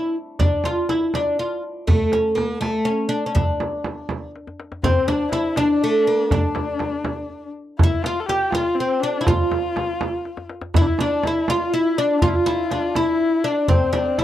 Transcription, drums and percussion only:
0.39 frame drum, tombak dum
0.64 tombak tek, frame drum
0.89 tombak tek, frame drum
1.14 tombak tek, frame drum
1.39 tombak ka
1.88 frame drum, tombak dum
2.12 tombak tek, frame drum
2.37 tombak tek, frame drum
2.62 tombak tek, frame drum
2.87 tombak ka
3.36 tombak dum, frame drum
3.60 tombak tek, frame drum
3.84 tombak tek, frame drum
4.09 tombak tek, frame drum
4.36 tombak tek
4.47 tombak ka
4.60 tombak tek
4.72 tombak ka
4.83 tombak dum, frame drum
5.08 tombak tek, frame drum
5.32 tombak tek, frame drum
5.56 tombak tek, frame drum
5.82 tombak ka
6.31 tombak dum, frame drum
6.55 tombak tek, frame drum
6.79 tombak tek, frame drum
7.05 tombak tek, frame drum
7.30 tombak ka
7.79 frame drum, tombak dum
8.04 tombak tek, frame drum
8.29 tombak tek, frame drum
8.52 tombak tek, frame drum
8.78 tombak ka
9.27 frame drum, tombak dum
9.52 tombak tek, frame drum
9.76 tombak tek, frame drum
10.01 tombak tek, frame drum
10.25 tombak tek
10.37 tombak ka
10.49 tombak tek
10.61 tombak ka
10.74 frame drum, tombak dum
10.99 frame drum
11.24 tombak tek, frame drum
11.48 tombak tek, frame drum
11.73 tombak ka
12.22 tombak dum, frame drum
12.46 tombak tek, frame drum
12.71 tombak tek, frame drum
12.95 tombak tek, frame drum
13.20 tombak ka
13.68 tombak dum, frame drum
13.93 tombak tek, frame drum
14.19 frame drum

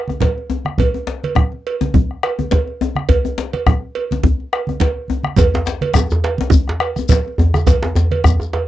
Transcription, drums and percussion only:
0.08 bombo rim, djembe slap, high conga, djembe tone
0.20 bombo low, cowbell, djembe slap, high conga, low conga
0.38 djembe slap
0.50 djembe tone
0.65 bombo rim, high conga
0.78 bombo low, cowbell, djembe slap, low conga, djembe bass
0.94 djembe tone
1.07 bombo rim, djembe slap
1.24 cowbell, high conga
1.35 bombo rim, bombo low, djembe tone, low conga
1.52 djembe slap, high conga
1.67 cowbell
1.81 djembe slap, djembe tone, high conga
1.94 bombo low, djembe bass, low conga
2.10 bombo rim, high conga
2.23 bombo rim, cowbell, high conga
2.39 bombo rim, djembe slap, djembe tone, high conga
2.51 bombo low, cowbell, djembe slap, high conga, low conga
2.67 djembe slap
2.81 djembe tone
2.95 bombo rim, high conga
3.09 bombo rim, bombo low, cowbell, djembe slap, high conga, low conga, djembe bass
3.24 djembe slap, high conga, djembe tone
3.38 djembe slap
3.53 bombo rim, cowbell, high conga
3.66 bombo rim, bombo low, high conga, djembe tone, low conga
3.95 cowbell, djembe slap
4.11 djembe slap, high conga, djembe tone
4.23 bombo low, high conga, low conga, djembe bass
4.40 djembe slap
4.53 bombo rim, cowbell
4.67 bombo rim, high conga, djembe tone
4.80 bombo low, cowbell, djembe slap, low conga
5.08 high conga, djembe tone
5.23 bombo rim, high conga
5.36 bombo low, cowbell, djembe slap, djembe tone, low conga, djembe bass, shekere
5.54 djembe slap, djembe tone
5.66 bombo rim, djembe slap, shekere
5.81 cowbell, high conga
5.94 bombo rim, bombo low, djembe slap, djembe tone, low conga, shekere
6.11 djembe slap, djembe tone, shekere
6.24 cowbell, djembe slap
6.38 djembe slap, high conga, djembe tone
6.50 bombo low, low conga, djembe bass, shekere
6.67 bombo rim, djembe slap, high conga
6.80 bombo rim, cowbell, high conga
6.96 bombo rim, djembe slap, high conga, djembe tone, shekere
7.09 bombo low, cowbell, djembe slap, high conga, low conga, shekere
7.28 djembe slap
7.38 djembe tone, djembe bass
7.54 bombo rim, high conga, djembe tone, shekere
7.67 bombo low, cowbell, djembe slap, low conga, djembe bass, shekere
7.83 djembe slap, djembe tone
7.96 bombo rim, djembe slap, djembe bass, shekere
8.11 cowbell, high conga
8.24 bombo rim, bombo low, djembe tone, low conga, djembe bass, shekere
8.40 djembe slap, djembe tone, high conga, shekere
8.53 cowbell, djembe slap

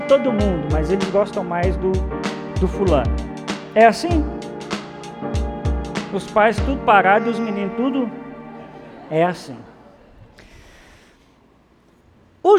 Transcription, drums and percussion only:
0.09 closed hi-hat
0.40 kick, closed hi-hat
0.70 kick, closed hi-hat
0.90 closed hi-hat
1.01 snare, clap, closed hi-hat
1.33 closed hi-hat
1.63 kick, closed hi-hat
1.94 kick, closed hi-hat
2.24 snare, clap, closed hi-hat
2.56 kick, closed hi-hat
2.87 kick, closed hi-hat
3.05 kick
3.18 closed hi-hat
3.37 closed hi-hat
3.49 snare, clap, closed hi-hat
3.80 closed hi-hat
4.11 kick, closed hi-hat
4.42 closed hi-hat
4.60 snare, closed hi-hat
4.72 snare, clap, closed hi-hat
5.04 closed hi-hat
5.34 kick, closed hi-hat
5.65 kick, closed hi-hat
5.85 closed hi-hat
5.96 snare, clap, closed hi-hat
6.28 closed hi-hat
6.58 kick, snare

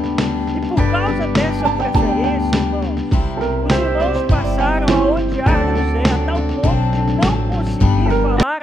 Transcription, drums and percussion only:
0.04 snare
0.18 snare, hi-hat pedal
0.47 snare
0.63 snare
0.77 kick, snare
1.06 snare
1.21 snare
1.35 snare, hi-hat pedal
1.65 snare
1.80 snare
1.94 kick, snare
2.24 snare
2.53 snare, hi-hat pedal
2.82 snare
2.97 snare
3.11 kick, snare
3.41 snare
3.70 snare, hi-hat pedal
4.00 snare
4.15 snare
4.29 kick, snare
4.59 snare
4.88 snare, hi-hat pedal
5.17 snare
5.32 snare
5.46 kick, snare
5.75 snare
6.05 snare, hi-hat pedal
6.35 snare
6.49 snare
6.63 kick, snare
6.93 snare
7.08 snare
7.23 snare, hi-hat pedal
7.52 snare
7.67 snare
7.81 kick, snare
8.10 snare
8.40 snare, hi-hat pedal

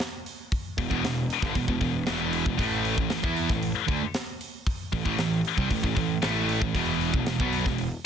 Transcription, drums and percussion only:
0.00 snare, open hi-hat
0.26 open hi-hat
0.52 kick, open hi-hat
0.78 kick, open hi-hat
0.91 kick
1.05 snare, open hi-hat
1.30 open hi-hat
1.42 kick, snare
1.55 kick, open hi-hat
1.68 kick
1.81 kick, open hi-hat
2.07 snare, open hi-hat
2.33 open hi-hat
2.46 kick
2.59 kick, open hi-hat
2.85 open hi-hat
2.98 kick
3.10 snare, open hi-hat
3.24 kick
3.36 open hi-hat
3.50 kick, snare
3.63 open hi-hat
3.88 kick, open hi-hat
4.14 snare, open hi-hat
4.41 open hi-hat
4.67 kick, open hi-hat
4.93 kick, open hi-hat
5.06 kick
5.19 snare, open hi-hat
5.45 open hi-hat
5.58 kick
5.71 kick, open hi-hat
5.84 kick
5.97 kick, open hi-hat
6.22 snare, open hi-hat
6.49 open hi-hat
6.62 kick
6.75 kick, open hi-hat
7.01 open hi-hat
7.14 kick
7.26 snare, open hi-hat
7.40 kick
7.53 open hi-hat
7.66 kick, snare
7.78 open hi-hat

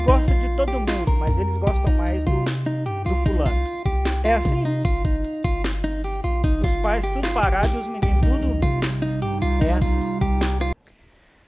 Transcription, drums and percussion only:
0.08 kick
0.28 kick
0.87 snare, clap
1.07 kick
1.27 kick
1.67 kick, closed hi-hat
1.87 kick, closed hi-hat
2.07 closed hi-hat
2.27 kick, closed hi-hat
2.46 snare, clap, closed hi-hat
2.66 closed hi-hat
2.86 closed hi-hat
3.06 closed hi-hat
3.26 kick, closed hi-hat
3.46 kick, closed hi-hat
3.66 closed hi-hat
3.86 kick, closed hi-hat
4.05 snare, clap, closed hi-hat
4.25 closed hi-hat
4.45 kick, closed hi-hat
4.65 closed hi-hat
4.85 kick, closed hi-hat
5.05 kick, closed hi-hat
5.25 closed hi-hat
5.44 kick, closed hi-hat
5.64 snare, clap, closed hi-hat
5.84 closed hi-hat
6.04 closed hi-hat
6.24 closed hi-hat
6.44 kick, closed hi-hat
6.64 kick, closed hi-hat
6.84 closed hi-hat
7.03 closed hi-hat
7.23 snare, clap, closed hi-hat
7.43 kick, closed hi-hat
7.63 kick, snare
8.03 kick, closed hi-hat
8.23 kick, closed hi-hat
8.43 closed hi-hat
8.62 kick, closed hi-hat
8.82 snare, clap, closed hi-hat
9.02 closed hi-hat
9.22 closed hi-hat
9.42 closed hi-hat
9.62 kick, closed hi-hat
9.82 kick, closed hi-hat
10.01 closed hi-hat
10.21 kick, closed hi-hat
10.41 snare, clap, closed hi-hat
10.61 cross-stick, closed hi-hat

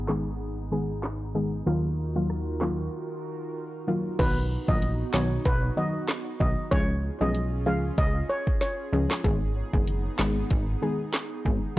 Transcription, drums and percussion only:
0.08 snare, clap
1.03 snare, clap
2.30 cross-stick
2.61 snare, clap
4.19 kick, closed hi-hat, crash
4.68 kick
4.82 closed hi-hat
5.14 snare, clap
5.45 kick, closed hi-hat
6.08 snare, clap, closed hi-hat
6.40 kick
6.72 kick, closed hi-hat
7.35 closed hi-hat
7.98 kick, closed hi-hat
8.47 kick
8.61 snare, closed hi-hat
9.11 snare, clap
9.24 kick, closed hi-hat
9.73 kick
9.87 closed hi-hat
10.19 snare, clap
10.50 kick, closed hi-hat
11.14 snare, clap, closed hi-hat
11.46 kick

